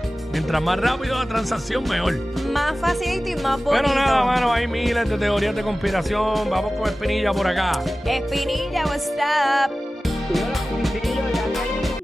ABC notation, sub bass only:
X:1
M:4/4
L:1/8
Q:"Swing" 1/4=120
K:Eb
V:1 name="Sub bass" clef=bass
B,,,2 G,,,2 B,,, A,,, G,,, A,,, | B,,,2 G,,,2 F,,,2 E,,, F,,, | E,,,2 D,,2 C,,2 _D,,, =E,,, | F,,,2 A,,,2 C,,2 C,,2 |
B,,,2 G,,,2 z4 | E,,,2 G,,,2 B,,,2 E,,, D,,, |]